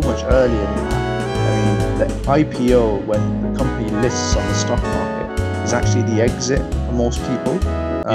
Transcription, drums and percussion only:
0.01 kick, hi-hat pedal, ride
0.31 kick, crash
0.76 snare
0.91 kick, hi-hat pedal, ride
1.20 snare, ride
1.35 kick, ride
1.51 snare
1.65 snare
1.80 kick, hi-hat pedal, ride
1.95 snare
2.09 snare, ride
2.24 kick, ride
2.53 snare
2.68 kick, hi-hat pedal, ride
3.13 kick, ride
3.58 kick, hi-hat pedal, ride
3.88 ride
4.03 kick, ride
4.32 kick, crash
4.48 hi-hat pedal
4.77 kick, ride
4.92 kick, ride
5.37 kick, hi-hat pedal, ride
5.53 snare
5.68 snare
5.82 kick, ride
6.27 kick, snare, hi-hat pedal, ride
6.56 kick, ride
6.71 kick, ride
7.16 kick, hi-hat pedal, ride
7.46 snare, ride
7.61 kick, ride

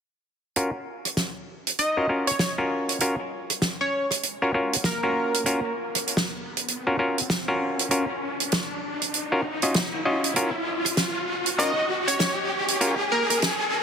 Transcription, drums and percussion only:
0.56 closed hi-hat
1.05 cross-stick, closed hi-hat
1.17 snare, closed hi-hat
1.67 closed hi-hat
1.79 closed hi-hat
2.27 closed hi-hat
2.39 snare, closed hi-hat
2.89 closed hi-hat
3.00 closed hi-hat
3.50 cross-stick, closed hi-hat
3.62 snare, closed hi-hat
4.11 cross-stick, closed hi-hat
4.23 closed hi-hat
4.73 closed hi-hat
4.84 snare, closed hi-hat
5.34 closed hi-hat
5.46 closed hi-hat
5.95 cross-stick, closed hi-hat
6.07 closed hi-hat
6.17 snare
6.57 closed hi-hat
6.68 closed hi-hat
7.18 closed hi-hat
7.30 snare, closed hi-hat
7.79 closed hi-hat
7.91 closed hi-hat
8.40 closed hi-hat
8.52 snare, closed hi-hat
9.02 cross-stick, closed hi-hat
9.14 closed hi-hat
9.62 closed hi-hat
9.74 snare, closed hi-hat
10.24 closed hi-hat
10.36 closed hi-hat
10.85 cross-stick, closed hi-hat
10.97 snare, closed hi-hat
11.46 closed hi-hat
11.59 closed hi-hat
12.08 closed hi-hat
12.20 snare, closed hi-hat
12.68 closed hi-hat
12.81 closed hi-hat
13.30 cross-stick, closed hi-hat
13.42 snare, closed hi-hat

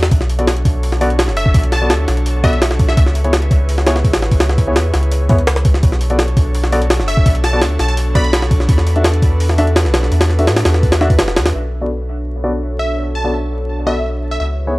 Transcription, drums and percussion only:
0.03 snare, open hi-hat
0.11 kick, open hi-hat
0.21 snare
0.30 open hi-hat
0.39 closed hi-hat
0.47 snare, open hi-hat
0.57 closed hi-hat
0.65 kick, open hi-hat
0.83 open hi-hat
0.92 snare
1.01 open hi-hat
1.10 closed hi-hat
1.19 snare, open hi-hat
1.28 snare
1.37 open hi-hat
1.46 kick
1.54 kick, open hi-hat
1.64 closed hi-hat
1.72 snare, open hi-hat
1.90 snare, open hi-hat
2.08 snare, open hi-hat
2.17 closed hi-hat
2.26 open hi-hat
2.44 kick, open hi-hat
2.53 closed hi-hat
2.62 snare, open hi-hat
2.71 snare
2.79 kick, open hi-hat
2.88 snare
2.97 kick, open hi-hat
3.06 snare
3.15 open hi-hat
3.24 closed hi-hat
3.33 snare, open hi-hat
3.42 closed hi-hat
3.51 kick, open hi-hat
3.69 open hi-hat
3.78 snare
3.87 snare, open hi-hat
3.96 snare
4.04 kick, open hi-hat
4.13 snare, open hi-hat
4.22 snare
4.31 kick, open hi-hat
4.40 snare, open hi-hat
4.49 snare
4.58 kick, open hi-hat
4.76 snare, open hi-hat
4.94 snare, open hi-hat
5.03 closed hi-hat
5.12 open hi-hat
5.29 kick, open hi-hat
5.38 closed hi-hat
5.47 snare, open hi-hat
5.56 snare
5.65 kick, open hi-hat
5.74 snare
5.83 kick, open hi-hat
5.92 snare
6.01 open hi-hat
6.10 closed hi-hat
6.19 snare, open hi-hat
6.28 closed hi-hat
6.37 kick, open hi-hat
6.54 open hi-hat
6.64 snare
6.72 open hi-hat
6.82 closed hi-hat
6.90 snare, open hi-hat
7.00 snare
7.08 open hi-hat
7.17 kick
7.26 kick, open hi-hat
7.35 closed hi-hat
7.44 snare, open hi-hat
7.62 snare, open hi-hat
7.79 snare, open hi-hat
7.89 closed hi-hat
7.97 open hi-hat
8.15 kick, open hi-hat
8.24 closed hi-hat
8.33 snare, open hi-hat
8.42 snare
8.51 kick, open hi-hat
8.60 snare
8.69 kick, open hi-hat
8.78 snare
8.87 open hi-hat
8.96 closed hi-hat
9.04 snare, open hi-hat
9.14 closed hi-hat
9.22 kick, open hi-hat
9.40 open hi-hat
9.49 snare
9.58 open hi-hat
9.67 closed hi-hat
9.76 snare, open hi-hat
9.85 snare
9.94 snare, open hi-hat
10.03 snare
10.12 open hi-hat
10.21 snare, open hi-hat
10.30 snare
10.39 open hi-hat
10.47 snare, open hi-hat
10.56 snare, open hi-hat
10.65 snare, open hi-hat
10.74 snare
10.83 kick, open hi-hat
10.92 snare, open hi-hat
11.01 snare
11.10 kick, open hi-hat
11.19 snare, open hi-hat
11.28 snare
11.36 snare, open hi-hat
11.46 snare, open hi-hat

